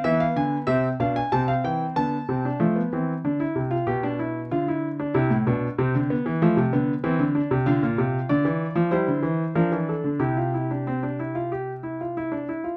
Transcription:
<<
  \new Staff \with { instrumentName = "Grand piano" } { \time 4/4 \key d \minor \tempo 4 = 94 << { e''16 f''16 gis''8 e''8 f''16 gis''16 a''16 f''16 g''8 a''4 | r1 | r1 | \key c \mixolydian f''4 d''4 c''4 bes'8 a'8 |
g'2.~ g'8 r8 | } \\ { b4 c'8 d'8 c'4 b8 c'16 d'16 | a16 b16 c'8 d'16 e'8 f'16 g'16 d'16 e'8 f'16 e'8 d'16 | e'8 d'8 c'8 b8 a8 b8 c'8 d'8 | f'2 e'4 d'4 |
e'16 f'16 e'16 d'16 c'16 d'16 e'16 f'16 g'8 e'16 f'16 e'16 d'16 e'16 f'16 | } >> }
  \new Staff \with { instrumentName = "Grand piano" } { \clef bass \time 4/4 \key d \minor e8 d8 c8 b,8 c8 e8 d8 c8 | f8 e8 d8 c8 b,4 d4 | c16 a,16 b,8 c16 d8 e16 f16 c16 d8 e16 d8 c16 | \key c \mixolydian d16 bes,16 c8 d16 e8 f16 g16 d16 e8 f16 e8 d16 |
c2.~ c8 r8 | }
>>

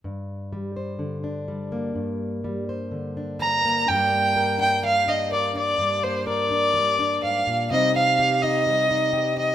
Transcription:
<<
  \new Staff \with { instrumentName = "Fiddle" } { \time 4/4 \key g \phrygian \tempo 4 = 126 r1 | r2. bes''4 | g''4. g''8 f''8 ees''8 d''8 d''8~ | d''8 c''8 d''2 f''4 |
ees''8 f''4 ees''2 ees''8 | }
  \new Staff \with { instrumentName = "Steel-string acoustic guitar" } { \time 4/4 \key g \phrygian << { r4. c''4 d'4 bes8~ | bes4. c''4 d'4 bes8 | <g bes d' bes'>8 bes8 bes'8 d'4 d'8 bes'8 d'8~ | d'8 bes8 bes'8 d'4 d'4. |
<g c' ees' g'>8 c'8 g'8 ees'4 ees'8 g'8 ees'8 | } \\ { g,4 g4 d4 g4 | g,4 g4 d4 g4 | g,2 g2 | g,2 g4 aes,8 bes,8 |
c2 g2 | } >> }
>>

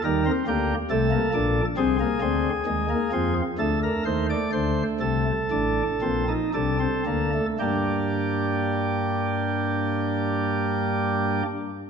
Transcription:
<<
  \new Staff \with { instrumentName = "Pipe organ" } { \time 4/4 \key g \minor \tempo 4 = 60 bes'8 g'8 a'4 aes'2 | a'16 bes'16 c''16 d''16 c''8 a'4. a'4 | <d' g'>1 | }
  \new Staff \with { instrumentName = "Pipe organ" } { \clef bass \time 4/4 \key g \minor << { g16 c'16 bes8 a16 bes16 d'8 c'16 bes16 c'8 aes16 bes16 c'8 | a2 d'8 c'16 ees'16 d'16 c'16 bes16 a16 | bes1 | } \\ { <ees, ees>8 <d, d>8 <c, c>8 <bes,, bes,>8 <c, c>8 <d, d>8 <ees, ees>8 <f, f>8 | <d, d>8 <ees, ees>8 <d, d>8 <c, c>8 <a,, a,>8 <bes,, bes,>8 <c, c>8 <d, d>8 | <g, g>1 | } >> }
>>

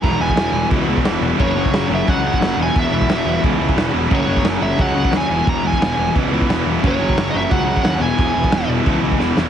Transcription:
<<
  \new Staff \with { instrumentName = "Lead electric guitar" } { \time 4/4 \key e \lydian \tempo 4 = 177 ais''8 gis''4. r2 | cis''4. e''8 fis''8 fis''4 gis''8 | e''2 r2 | cis''4 r8 e''8 fis''4 gis''4 |
ais''8 gis''4. r2 | cis''4~ cis''16. dis''32 e''8 fis''4 fis''8 gis''8~ | gis''4. r2 r8 | }
  \new Staff \with { instrumentName = "Distorted electric guitar" } { \clef bass \time 4/4 \key e \lydian <e, b, e>8 <e, b, e>8 <e, b, e>8 <e, b, e>8 <e, b, e>8 <e, b, e>8 <e, b, e>8 <e, b, e>8 | <fis, cis fis>8 <fis, cis fis>8 <fis, cis fis>8 <fis, cis fis>8 <fis, cis fis>8 <fis, cis fis>8 <fis, cis fis>8 <e, b, e>8 | <e, b, e>8 <e, b, e>8 <e, b, e>8 <e, b, e>8 <e, b, e>8 <e, b, e>8 <e, b, e>8 <e, b, e>8 | <fis, cis fis>8 <fis, cis fis>8 <fis, cis fis>8 <fis, cis fis>8 <fis, cis fis>8 <fis, cis fis>8 <fis, cis fis>8 <e, b, e>8 |
<e, b, e>8 <e, b, e>8 <e, b, e>8 <e, b, e>8 <e, b, e>8 <e, b, e>8 <e, b, e>8 <e, b, e>8 | <fis, cis fis>8 <fis, cis fis>8 <fis, cis fis>8 <fis, cis fis>8 <fis, cis fis>8 <fis, cis fis>8 <fis, cis fis>8 <e, b, e>8 | <e, b, e>8 <e, b, e>8 <e, b, e>8 <e, b, e>8 <e, b, e>8 <e, b, e>8 <e, b, e>8 <e, b, e>8 | }
  \new Staff \with { instrumentName = "Overdriven electric guitar" } { \clef bass \time 4/4 \key e \lydian <e, b, e>8 <e, b, e>8 <e, b, e>8 <e, b, e>8 <e, b, e>8 <e, b, e>8 <e, b, e>8 <e, b, e>8 | <fis, cis fis>8 <fis, cis fis>8 <fis, cis fis>8 <fis, cis fis>8 <fis, cis fis>8 <fis, cis fis>8 <fis, cis fis>8 <e, b, e>8 | <e, b, e>8 <e, b, e>8 <e, b, e>8 <e, b, e>8 <e, b, e>8 <e, b, e>8 <e, b, e>8 <e, b, e>8 | <fis, cis fis>8 <fis, cis fis>8 <fis, cis fis>8 <fis, cis fis>8 <fis, cis fis>8 <fis, cis fis>8 <fis, cis fis>8 <e, b, e>8 |
<e, b, e>8 <e, b, e>8 <e, b, e>8 <e, b, e>8 <e, b, e>8 <e, b, e>8 <e, b, e>8 <e, b, e>8 | <fis, cis fis>8 <fis, cis fis>8 <fis, cis fis>8 <fis, cis fis>8 <fis, cis fis>8 <fis, cis fis>8 <fis, cis fis>8 <e, b, e>8 | <e, b, e>8 <e, b, e>8 <e, b, e>8 <e, b, e>8 <e, b, e>8 <e, b, e>8 <e, b, e>8 <e, b, e>8 | }
  \new Staff \with { instrumentName = "Overdriven electric guitar" } { \clef bass \time 4/4 \key e \lydian <e, b, e>4 <e, b, e>2~ <e, b, e>8 r8 | <fis, cis fis>4. <fis, cis fis>2 <e, b, e>8~ | <e, b, e>4 <e, b, e>2~ <e, b, e>8 r8 | <fis, cis fis>4. <fis, cis fis>2 <e, b, e>8~ |
<e, b, e>4 <e, b, e>2~ <e, b, e>8 r8 | <fis, cis fis>4. <fis, cis fis>2 <e, b, e>8~ | <e, b, e>4 <e, b, e>2~ <e, b, e>8 r8 | }
  \new Staff \with { instrumentName = "Picked electric bass" } { \clef bass \time 4/4 \key e \lydian e,,8 e,,8 e,,8 e,,8 cis,8 cis,8 e,,8 e,,8 | fis,,8 fis,,8 fis,,8 fis,,8 cis,4 fis,,8 e,,8 | e,,8 e,,8 e,,8 e,,8 cis,8 cis,8 e,,8 e,,8 | fis,,8 fis,,8 fis,,8 fis,,8 cis,4 dis,8 e,,8 |
e,,8 e,,8 e,,8 e,,8 cis,8 cis,8 e,,8 e,,8 | fis,,8 fis,,8 fis,,8 fis,,8 cis,4 dis,8 e,,8 | e,,8 e,,8 e,,8 e,,8 cis,8 cis,8 e,,8 e,,8 | }
  \new DrumStaff \with { instrumentName = "Drums" } \drummode { \time 4/4 <cymc bd>8. bd16 <cymc sn>4 <cymc bd>8. bd16 <cymc sn>4 | <cymc bd>8. bd16 <cymc sn>4 <cymc bd>8. bd16 <cymc sn>4 | <cymc bd>8. bd16 <cymc sn>4 <cymc bd>8. bd16 <cymc sn>4 | <cymc bd>8. bd16 <cymc sn>4 <cymc bd>8. bd16 <cymc sn>4 |
<cymc bd>8. bd16 <cymc sn>4 <cymc bd>8. bd16 <cymc sn>4 | <cymc bd>8. bd16 <cymc sn>4 <cymc bd>8. bd16 <cymc sn>4 | <cymc bd>8. bd16 <cymc sn>4 <cymc bd>8. bd16 sn8 sn8 | }
>>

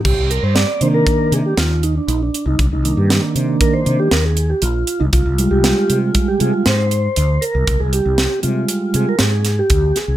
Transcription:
<<
  \new Staff \with { instrumentName = "Tonewheel organ" } { \time 5/4 \key c \minor \tempo 4 = 118 g'8 bes'16 c''16 d''8 c''16 bes'8. aes'16 g'16 f'8 ees'16 d'16 ees'16 d'8 ees'16 | d'16 ees'8 g'8 r8. bes'16 c''8 g'16 bes'16 aes'8 g'16 f'8. ees'16 | f'8. g'4 r16 f'16 g'16 aes'16 f'16 c''4. bes'8~ | bes'16 aes'16 g'4 r4 aes'16 bes'16 aes'8. g'8. aes'8 | }
  \new Staff \with { instrumentName = "Tonewheel organ" } { \time 5/4 \key c \minor r4. <ees bes d'>4. r2 | r8 <ees bes d'>2 <ees bes d'>8 r2 | r8 <g aes f'>2 <g aes f'>8 r2 | r4. <g aes f'>4. r2 | }
  \new Staff \with { instrumentName = "Fretless electric bass" } { \clef bass \time 5/4 \key c \minor c,16 c,8 g,8 r16 c8 r8 c16 r16 ees,4 bes,,8 r16 c,16 | c,16 c,8 g,8 r16 c8 r8 c16 r16 ees,4 bes,,8 r16 c,16 | c,16 c,8 c,8 r16 c8 r8 c16 r16 aes,4 d,8 r16 c,16 | c,16 c,8 c,8 r16 c8 r8 c16 r16 aes,4 d,8 r16 c,16 | }
  \new DrumStaff \with { instrumentName = "Drums" } \drummode { \time 5/4 <cymc bd>8 hh8 <hh sn>8 hh8 <hh bd>8 hh8 <hh sn>8 hh8 hh8 hh8 | <hh bd>8 hh8 <hh sn>8 hh8 <hh bd>8 hh8 <hh sn>8 hh8 hh8 hh8 | <hh bd>8 hh8 <hh sn>8 hh8 <hh bd>8 hh8 <hh sn>8 hh8 hh8 hh8 | <hh bd>8 hh8 <hh sn>8 hh8 hh8 hh8 <hh sn>8 <hh sn>8 <hh bd>8 <hh sn>8 | }
>>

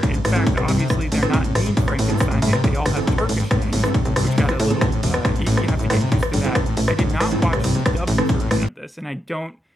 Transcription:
<<
  \new Staff \with { instrumentName = "Synth stab" } { \time 4/4 \key a \minor \tempo 4 = 138 r8. <e c' a'>16 r4. r16 <e c' a'>16 r4 | r8. <e c' a'>16 r4. r16 <e c' a'>16 r4 | r8. <e c' a'>16 r4. r16 <e c' a'>16 r4 | r8. <e c' a'>16 r4. r16 <e c' a'>16 r4 |
r8. <e c' a'>16 r4. r16 <e c' a'>16 r4 | }
  \new Staff \with { instrumentName = "Acid bass" } { \clef bass \time 4/4 \key a \minor a,16 g,16 a,16 g,16 a,16 a,16 g,16 c16 a,16 r16 a,16 r16 d16 a,16 a,16 g,16 | a,16 g,16 a,16 g,16 a,16 a,16 g,16 c16 a,16 r16 a,16 r16 d16 a,16 a,16 g,16 | a,16 g,16 a,16 g,16 r16 a,16 g,16 c16 a,16 r16 a,16 r16 d16 a,16 a,16 g,16 | a,16 g,16 a,16 g,16 a,16 a,16 g,16 c16 a,16 r16 a,16 r16 d16 a,16 a,16 g,16 |
a,16 g,16 a,16 g,16 a,16 a,16 g,16 c16 a,16 r16 a,16 r16 d16 a,16 a,16 g,16 | }
  \new Staff \with { instrumentName = "Analog synth bass" } { \clef bass \time 4/4 \key a \minor r8 a,,16 r8 c,16 c,16 r8. a,,16 r8. a,,16 r16 | r8 a,,16 r8 a,,16 a,16 r8. g,,16 r8. a,,16 r16 | r8 a,,16 r8 c,16 c,16 r8. a,16 r8. e,,16 r16 | r8 a,,16 r8 a,,16 a,16 r8. g,,16 r8. a,,16 r16 |
r8 a,,16 r8 c,16 c,16 r8. a,,16 r8. a,,16 r16 | }
  \new DrumStaff \with { instrumentName = "Drums" } \drummode { \time 4/4 <hh bd cymr>16 hh16 <hho cymr ss>16 hh16 <hh bd cymr>16 <hh ss>16 <hho cymr>16 hh16 <hh bd cymr ss>16 hh16 <hho cymr>16 <hh ss>16 <hh bd cymr>16 hh16 <hho cymr ss>16 hh16 | <hh bd cymr>16 <hh ss>16 <hho cymr>16 hh16 <hh bd cymr ss>16 hh16 <hho cymr>16 <hh ss>16 <hh bd cymr>16 hh16 <hho cymr ss>16 hh16 <hh bd cymr>16 <hh ss>16 <hho cymr>16 hh16 | <hh bd cymr ss>16 hh16 <hho cymr>16 ss16 <hh bd cymr>16 hh16 <hho cymr ss>16 hh16 <hh bd cymr>16 <hh ss>16 <hho cymr>16 hh16 <hh bd cymr ss>16 hh16 <hho cymr>16 <hh ss>16 | <hh bd cymr ss>16 hh16 <hho cymr>16 ss16 <hh bd cymr>16 hh16 <hho cymr ss>16 hh16 <hh bd cymr>16 <hh ss>16 <hho cymr>16 hh16 <hh bd cymr ss>16 hh16 <hho cymr>16 <hh ss>16 |
<hh bd cymr>16 hh16 <hho cymr ss>16 hh16 <hh bd cymr>16 <hh ss>16 <hho cymr>16 hh16 <hh bd cymr ss>16 hh16 <hho cymr>16 <hh ss>16 <hh bd cymr>16 hh16 <hho cymr ss>16 hh16 | }
>>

